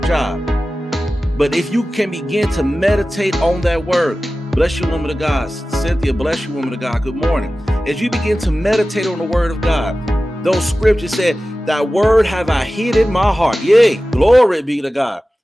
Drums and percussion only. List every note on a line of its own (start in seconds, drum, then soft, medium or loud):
0.03 kick loud
0.48 kick medium
0.92 cross-stick medium
0.92 snare loud
1.08 kick medium
1.23 kick loud
1.52 cross-stick loud
1.52 snare loud
2.43 kick loud
2.88 kick medium
3.33 cross-stick medium
3.33 snare loud
3.63 kick loud
3.93 cross-stick loud
3.93 snare loud
4.23 snare medium
4.53 kick medium
4.83 kick loud
5.28 kick medium
5.88 kick medium
6.03 kick loud
6.33 cross-stick loud
6.33 snare loud
6.63 cross-stick loud
6.93 kick medium
7.23 kick loud
7.68 kick medium
8.12 cross-stick medium
8.12 snare loud
8.43 kick loud
8.73 cross-stick loud
8.73 snare loud
9.03 snare medium
9.33 kick medium
9.63 kick loud
10.08 kick medium
10.53 cross-stick medium
10.53 snare loud
10.68 kick medium
10.83 kick medium
11.13 cross-stick medium
11.13 snare loud
12.03 kick loud
12.48 kick medium
12.92 cross-stick medium
12.92 snare loud
13.23 kick loud
13.53 cross-stick loud
13.53 snare loud
13.83 snare medium
14.13 kick medium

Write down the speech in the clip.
job. But if you can begin to meditate on that word, bless you, woman of God. Sister Cynthia, bless you, woman of God. Good morning. As you begin to meditate on the word of God, those scriptures said, Thy word have I hid in my heart. Yea, glory be to God,